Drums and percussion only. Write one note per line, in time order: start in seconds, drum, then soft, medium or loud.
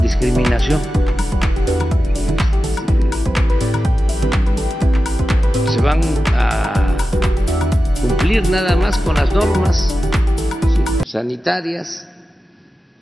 0.11 closed hi-hat soft
0.11 high conga medium
0.22 open hi-hat loud
0.35 closed hi-hat medium
0.35 muted conga medium
0.35 low conga loud
0.45 kick loud
0.45 clap loud
0.45 closed hi-hat medium
0.59 closed hi-hat soft
0.59 muted conga medium
0.70 open hi-hat loud
0.70 low conga medium
0.84 closed hi-hat medium
0.94 kick loud
0.94 closed hi-hat medium
0.94 muted conga medium
1.07 clap soft
1.19 open hi-hat loud
1.19 muted conga medium
1.19 high woodblock medium
1.32 kick medium
1.32 closed hi-hat medium
1.32 high conga loud
1.42 kick loud
1.42 clap loud
1.42 closed hi-hat medium
1.56 closed hi-hat soft
1.56 muted conga medium
1.67 open hi-hat loud
1.80 closed hi-hat medium
1.80 muted conga medium
1.80 low conga medium
1.80 high woodblock medium
1.91 kick loud
1.91 closed hi-hat medium
2.04 closed hi-hat soft
2.04 high conga medium
2.15 open hi-hat loud
2.15 muted conga medium
2.28 closed hi-hat medium
2.28 low conga loud
2.39 kick loud
2.39 clap loud
2.39 closed hi-hat medium
2.39 muted conga medium
2.53 closed hi-hat soft
2.63 open hi-hat loud
2.63 low conga medium
2.77 closed hi-hat medium
2.77 muted conga medium
2.77 high woodblock medium
2.88 kick loud
2.88 closed hi-hat medium
3.02 muted conga medium
3.12 open hi-hat loud
3.12 high woodblock medium
3.25 kick medium
3.25 closed hi-hat medium
3.25 high conga loud
3.36 kick loud
3.36 clap loud
3.36 closed hi-hat medium
3.50 closed hi-hat soft
3.61 open hi-hat loud
3.61 muted conga medium
3.74 closed hi-hat soft
3.74 low conga medium
3.74 high woodblock medium
3.85 kick loud
3.85 closed hi-hat medium
3.98 closed hi-hat soft
3.98 muted conga soft
3.98 high conga medium
4.09 open hi-hat loud
4.22 closed hi-hat medium
4.22 muted conga medium
4.22 low conga loud
4.33 kick loud
4.33 clap loud
4.33 closed hi-hat medium
4.46 closed hi-hat soft
4.57 open hi-hat loud
4.57 muted conga medium
4.57 low conga medium
4.71 closed hi-hat medium
4.80 kick loud
4.80 closed hi-hat medium
4.80 muted conga medium
4.94 clap soft
5.06 open hi-hat loud
5.06 high woodblock medium
5.19 kick medium
5.19 closed hi-hat soft
5.19 muted conga medium
5.19 high conga medium
5.29 kick loud
5.29 clap loud
5.29 closed hi-hat medium
5.43 closed hi-hat soft
5.43 muted conga medium
5.54 open hi-hat loud
5.67 closed hi-hat soft
5.67 low conga medium
5.67 high woodblock medium
5.78 kick loud
5.78 closed hi-hat medium
5.78 muted conga soft
5.91 closed hi-hat soft
5.91 high conga medium
6.02 open hi-hat loud
6.02 muted conga medium
6.16 closed hi-hat medium
6.16 low conga medium
6.26 kick loud
6.26 clap loud
6.26 closed hi-hat medium
6.40 closed hi-hat soft
6.40 muted conga soft
6.51 open hi-hat loud
6.51 low conga medium
6.64 closed hi-hat medium
6.64 muted conga medium
6.64 high woodblock medium
6.75 kick loud
6.75 closed hi-hat medium
6.75 shaker medium
6.88 muted conga medium
6.88 shaker soft
6.99 open hi-hat loud
6.99 high woodblock medium
6.99 shaker medium
7.13 kick medium
7.13 closed hi-hat medium
7.13 muted conga medium
7.13 high conga medium
7.13 shaker soft
7.23 kick loud
7.23 clap loud
7.23 closed hi-hat medium
7.23 shaker medium
7.37 closed hi-hat soft
7.37 shaker soft
7.48 open hi-hat medium
7.48 muted conga medium
7.48 shaker loud
7.61 closed hi-hat soft
7.61 low conga medium
7.61 high woodblock medium
7.61 shaker soft
7.72 kick loud
7.72 closed hi-hat medium
7.72 muted conga medium
7.72 shaker medium
7.85 closed hi-hat soft
7.85 high conga medium
7.85 shaker soft
7.96 open hi-hat loud
7.96 shaker medium
8.09 closed hi-hat medium
8.09 muted conga soft
8.09 low conga medium
8.09 shaker soft
8.20 kick loud
8.20 clap loud
8.20 closed hi-hat medium
8.20 shaker medium
8.34 closed hi-hat soft
8.34 muted conga medium
8.34 shaker soft
8.44 open hi-hat medium
8.44 low conga medium
8.44 shaker medium
8.58 closed hi-hat medium
8.58 shaker soft
8.68 kick loud
8.68 closed hi-hat medium
8.68 muted conga medium
8.68 shaker soft
8.81 clap soft
8.81 shaker soft
8.93 open hi-hat loud
8.93 muted conga medium
8.93 high woodblock medium
8.93 shaker loud
9.06 kick medium
9.06 closed hi-hat medium
9.06 high conga medium
9.06 shaker soft
9.16 kick loud
9.16 clap loud
9.16 closed hi-hat medium
9.16 shaker soft
9.30 closed hi-hat soft
9.30 muted conga medium
9.30 shaker soft
9.41 open hi-hat medium
9.41 shaker loud
9.54 closed hi-hat medium
9.54 muted conga medium
9.54 low conga medium
9.54 high woodblock medium
9.54 shaker soft
9.65 kick loud
9.65 closed hi-hat medium
9.65 shaker medium
9.79 closed hi-hat soft
9.79 high conga medium
9.79 shaker soft
9.89 open hi-hat loud
9.89 muted conga medium
9.89 shaker medium
10.03 closed hi-hat medium
10.03 low conga medium
10.03 shaker soft
10.13 kick loud
10.13 clap loud
10.13 closed hi-hat medium
10.13 muted conga medium
10.13 shaker medium
10.27 closed hi-hat soft
10.27 shaker soft
10.38 open hi-hat medium
10.38 low conga medium
10.38 shaker medium
10.51 closed hi-hat medium
10.51 muted conga soft
10.51 high woodblock medium
10.51 shaker soft
10.62 kick loud
10.62 closed hi-hat medium
10.62 shaker medium
10.75 muted conga medium
10.75 shaker soft
10.86 open hi-hat loud
10.86 high woodblock medium
10.86 shaker loud
11.00 kick medium
11.00 closed hi-hat medium
11.00 shaker soft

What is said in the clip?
discriminación. Este, mm, se van a cumplir nada más con las normas sanitarias,